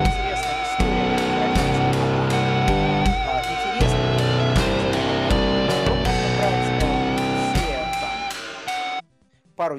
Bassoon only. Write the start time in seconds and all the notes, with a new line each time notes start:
0.80 B1
1.56 C2
2.68 G2
3.81 B1
4.56 C2
5.31 C2
5.68 F#2
6.05 B1
6.81 C2